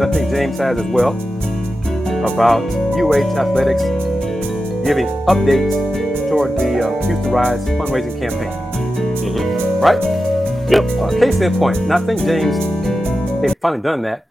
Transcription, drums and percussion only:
0.13 shaker
0.35 shaker
0.55 shaker
0.78 shaker
0.98 shaker
1.19 shaker
1.41 shaker
1.64 shaker
1.84 shaker
2.05 shaker
2.27 shaker
2.49 shaker
2.70 shaker
2.92 shaker
3.12 shaker
3.34 shaker
3.56 shaker
3.78 shaker
4.00 shaker
4.21 shaker
4.42 shaker
4.65 shaker
4.85 shaker
5.07 shaker
5.29 shaker
5.50 shaker
5.71 shaker
5.93 shaker
6.16 shaker
6.37 shaker
6.59 shaker
6.81 shaker
7.02 shaker
7.23 shaker
7.44 shaker
7.65 shaker
7.86 shaker
8.10 shaker
8.29 shaker
8.51 shaker
8.73 shaker
8.94 shaker
9.16 shaker
9.38 shaker
9.59 shaker
9.81 shaker
10.02 shaker
10.25 shaker
10.46 shaker
10.68 shaker
10.89 shaker
11.10 shaker
11.31 shaker
11.53 shaker
11.74 shaker
11.96 shaker
12.17 shaker
12.39 shaker
12.61 shaker
12.84 shaker
13.05 shaker
13.27 shaker
13.48 shaker

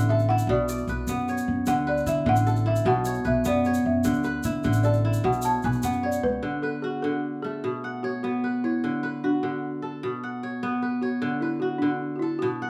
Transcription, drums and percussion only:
0.19 shaker
0.38 shaker
0.68 shaker
0.78 shaker
0.88 shaker
1.07 shaker
1.28 shaker
1.38 shaker
1.66 shaker
1.98 shaker
2.07 shaker
2.36 shaker
2.47 shaker
2.56 shaker
2.76 shaker
3.05 shaker
3.14 shaker
3.24 shaker
3.45 shaker
3.64 shaker
3.74 shaker
4.04 shaker
4.14 shaker
4.23 shaker
4.43 shaker
4.63 shaker
4.73 shaker
4.83 shaker
4.94 shaker
5.13 shaker
5.33 shaker
5.42 shaker
5.62 shaker
5.72 shaker
5.83 shaker
5.93 shaker
6.12 shaker

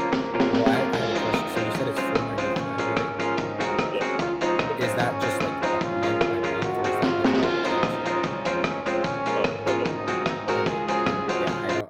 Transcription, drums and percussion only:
0.13 kick, snare
0.40 snare
0.53 snare
0.66 snare
0.93 kick, crash
1.15 closed hi-hat
1.34 kick, cross-stick, closed hi-hat
1.56 closed hi-hat
1.75 kick, closed hi-hat
1.96 closed hi-hat
2.15 kick, cross-stick, closed hi-hat
2.38 closed hi-hat
2.56 kick, closed hi-hat
2.78 closed hi-hat
2.97 kick, cross-stick, closed hi-hat
3.19 closed hi-hat
3.38 kick, closed hi-hat
3.61 closed hi-hat
3.79 kick, cross-stick, closed hi-hat
4.01 closed hi-hat
4.19 kick, closed hi-hat
4.41 closed hi-hat
4.59 kick, cross-stick, closed hi-hat
4.81 closed hi-hat
4.99 kick, closed hi-hat
5.22 closed hi-hat
5.40 kick, cross-stick, closed hi-hat
5.63 closed hi-hat
5.81 kick, closed hi-hat
6.03 closed hi-hat
6.21 kick, cross-stick, closed hi-hat
6.44 closed hi-hat
6.62 kick, closed hi-hat
6.84 closed hi-hat
7.02 kick, snare
7.24 snare
7.33 snare
7.43 kick, crash
7.65 closed hi-hat
7.83 kick, cross-stick, closed hi-hat
8.05 closed hi-hat
8.23 kick, closed hi-hat
8.45 closed hi-hat
8.64 kick, cross-stick, closed hi-hat
8.86 closed hi-hat
9.04 kick, closed hi-hat
9.26 closed hi-hat
9.44 kick, cross-stick, closed hi-hat
9.67 closed hi-hat
9.85 kick, closed hi-hat
10.08 closed hi-hat
10.26 kick, cross-stick, closed hi-hat
10.48 closed hi-hat
10.66 kick, closed hi-hat
10.88 closed hi-hat
11.06 kick, cross-stick, closed hi-hat
11.29 closed hi-hat
11.47 kick, closed hi-hat
11.69 closed hi-hat

